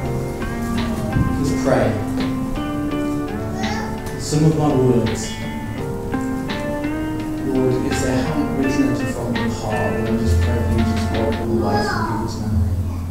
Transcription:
0.00 0.11 F3 medium
0.00 0.39 C4 medium
0.00 2.85 C4 medium
0.00 1.10 D#4 medium
0.00 2.86 F4 medium
0.00 0.75 A#4 medium
0.05 0.34 D#2 medium
0.05 2.87 G4 medium
0.05 2.88 A#4 medium
0.05 kick loud
0.05 closed hi-hat medium
0.40 1.46 A#3 medium
0.40 0.93 A#3 medium
0.40 kick medium
0.40 closed hi-hat medium
0.59 0.73 D#2 medium
0.75 1.06 D2 medium
0.75 1.82 G4 medium
0.75 snare loud
0.75 closed hi-hat medium
0.93 1.12 A3 medium
1.10 1.41 C2 medium
1.10 2.18 C4 medium
1.10 2.51 C4 medium
1.10 kick medium
1.10 closed hi-hat medium
1.47 1.77 D2 medium
1.47 2.98 A#3 medium
1.47 kick medium
1.47 closed hi-hat medium
1.66 closed hi-hat medium
1.83 2.13 C2 medium
1.83 2.54 G4 medium
1.83 closed hi-hat medium
2.20 2.48 A#1 medium
2.20 2.98 C4 medium
2.20 snare medium
2.20 closed hi-hat medium
2.55 2.85 D#2 medium
2.55 2.91 D4 medium
2.55 2.98 G4 medium
2.55 closed hi-hat medium
2.88 3.20 D2 loud
2.88 5.77 D3 medium
2.88 5.72 A3 medium
2.88 5.72 D4 medium
2.88 3.25 D4 loud
2.88 5.73 F#4 medium
2.88 kick loud
2.88 closed hi-hat medium
2.93 5.74 A4 medium
3.27 4.32 F#3 medium
3.27 3.95 A3 medium
3.27 closed hi-hat medium
3.45 3.74 D2 medium
3.61 4.69 D4 medium
3.61 snare loud
3.61 closed hi-hat medium
3.98 4.41 D2 medium
3.98 5.05 A3 medium
3.98 kick medium
3.98 closed hi-hat medium
4.33 5.84 F#3 medium
4.33 kick medium
4.33 closed hi-hat medium
4.52 closed hi-hat medium
4.70 5.28 D2 medium
4.70 5.41 D4 medium
4.70 closed hi-hat medium
5.05 5.23 G3 medium
5.05 snare loud
5.05 closed hi-hat medium
5.23 5.84 A3 soft
5.42 5.70 D#2 medium
5.42 5.84 D4 medium
5.42 closed hi-hat medium
5.75 6.06 F1 loud
5.75 8.63 F2 medium
5.75 8.59 D#3 medium
5.75 8.58 C4 medium
5.75 8.60 G4 medium
5.75 kick loud
5.75 closed hi-hat medium
5.80 8.61 A#4 medium
6.12 7.18 D#3 medium
6.12 6.50 C4 medium
6.12 kick medium
6.12 closed hi-hat medium
6.32 6.46 F1 medium
6.48 6.78 G1 medium
6.48 7.55 C4 medium
6.48 6.85 D4 loud
6.48 snare loud
6.48 closed hi-hat medium
6.84 7.13 F1 medium
6.84 7.91 A#3 medium
6.84 7.91 D#4 loud
6.84 kick medium
6.84 closed hi-hat medium
7.19 7.49 A1 medium
7.19 8.70 D#3 medium
7.19 kick medium
7.19 closed hi-hat medium
7.38 closed hi-hat medium
7.55 7.85 G1 medium
7.55 8.24 C4 medium
7.55 closed hi-hat medium
7.91 8.21 F1 medium
7.91 9.69 A#3 medium
7.91 8.26 C4 medium
7.91 snare loud
7.91 closed hi-hat medium
8.25 8.57 A#1 medium
8.25 8.64 A#3 medium
8.25 8.69 C4 medium
8.25 closed hi-hat medium
8.60 8.92 A#1 loud
8.60 11.45 A#2 medium
8.60 11.08 C4 medium
8.60 11.09 D4 medium
8.60 8.99 D4 medium
8.60 11.10 F4 medium
8.60 kick loud
8.60 closed hi-hat medium
8.65 11.10 A4 medium
8.99 10.04 F3 medium
8.99 9.09 C4 medium
8.99 closed hi-hat medium
9.17 9.46 A#1 medium
9.33 9.45 A#3 medium
9.33 10.41 D4 medium
9.33 snare loud
9.33 closed hi-hat loud
9.70 9.99 A#1 medium
9.70 10.76 A3 medium
9.70 11.10 A3 medium
9.70 kick medium
9.70 snare soft
9.70 closed hi-hat medium
10.05 10.35 A#2 medium
10.05 11.45 F3 medium
10.05 kick medium
10.05 snare medium
10.05 closed hi-hat medium
10.42 10.71 A#1 medium
10.42 11.12 D4 medium
10.42 snare medium
10.42 closed hi-hat medium
10.78 10.92 D2 medium
10.78 11.45 A3 medium
10.78 11.11 F5 medium
10.78 snare medium
10.78 closed hi-hat medium
10.97 snare medium
11.12 11.28 C2 medium
11.12 11.45 C4 medium
11.12 11.45 D4 soft
11.12 11.45 D4 medium
11.12 11.45 F4 medium
11.12 11.45 A4 medium
11.12 11.45 A5 medium
11.12 snare medium
11.12 closed hi-hat medium
11.31 11.45 A#1 medium
11.31 snare medium

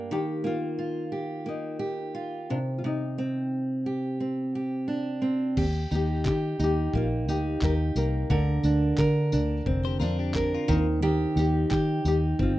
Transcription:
0.00 0.11 G2 medium
0.00 0.44 A#3 medium
0.00 0.18 D4 medium
0.00 0.82 G4 medium
0.11 3.61 D#3 medium
0.11 0.43 G4 loud
0.44 1.45 A#3 soft
0.44 1.44 F4 medium
0.79 2.13 F4 medium
1.12 1.79 G4 medium
1.46 2.56 A#3 soft
1.46 2.46 D#4 medium
1.79 3.86 G4 medium
2.15 2.56 F4 medium
2.50 2.83 C3 medium
2.50 2.57 D4 medium
2.78 2.84 F4 medium
2.84 5.57 C3 medium
2.84 4.86 D#4 medium
3.18 4.19 C4 medium
3.86 4.55 G4 soft
4.20 5.20 C4 soft
4.55 5.57 G4 medium
4.88 5.64 D4 medium
5.22 5.64 C4 medium
5.57 5.85 D#2 medium
5.57 6.25 G4 medium
5.57 kick loud
5.57 crash medium
5.91 6.27 D#2 loud
5.91 6.58 D#4 medium
5.91 tambourine medium
5.95 6.63 G4 medium
6.25 6.53 D#3 medium
6.25 7.62 G4 medium
6.25 kick loud
6.25 clap loud
6.59 6.87 D#2 medium
6.59 7.27 D#4 medium
6.59 tambourine medium
6.64 6.93 G4 medium
6.94 7.28 A#1 medium
6.94 7.96 A#3 medium
6.94 7.06 F4 medium
6.94 kick loud
7.28 7.56 D2 medium
7.28 8.38 D#4 medium
7.28 7.60 G4 medium
7.28 tambourine medium
7.62 7.90 D#2 medium
7.62 8.30 G4 medium
7.62 7.73 A#4 medium
7.62 kick loud
7.62 clap loud
7.96 8.23 C2 loud
7.96 9.66 A#3 medium
7.96 9.29 A#4 medium
7.96 tambourine medium
8.30 8.58 D2 loud
8.30 10.68 D3 medium
8.30 8.97 A#4 medium
8.30 kick loud
8.63 8.92 D2 loud
8.63 9.31 D4 medium
8.63 tambourine medium
8.98 9.34 D3 medium
8.98 10.34 A#4 medium
8.98 kick loud
8.98 clap loud
9.32 9.60 D2 medium
9.32 10.01 D4 medium
9.32 tambourine medium
9.66 10.01 F1 loud
9.66 12.39 C4 medium
9.66 kick loud
9.85 10.00 G4 medium
9.85 9.99 C5 medium
10.00 10.56 F2 loud
10.00 10.77 D4 medium
10.00 10.18 F4 medium
10.00 10.18 A#4 medium
10.00 tambourine medium
10.19 10.52 D4 medium
10.19 10.52 G4 medium
10.34 10.77 A#4 medium
10.34 kick loud
10.34 clap loud
10.54 10.86 C4 medium
10.54 10.86 F4 medium
10.68 11.25 D#2 loud
10.68 11.01 D#3 medium
10.68 kick loud
10.68 tambourine medium
11.02 12.59 D#3 medium
11.02 11.69 G4 medium
11.36 11.64 D#2 loud
11.36 12.04 D#4 medium
11.36 12.02 G4 loud
11.36 tambourine medium
11.71 11.99 D#3 medium
11.71 12.59 G4 medium
11.71 kick loud
11.71 clap loud
12.05 12.33 D#2 medium
12.05 12.59 D#4 medium
12.05 12.17 G4 medium
12.05 tambourine medium
12.39 12.59 G1 loud
12.39 12.59 C4 medium
12.39 12.51 F4 medium
12.39 kick loud

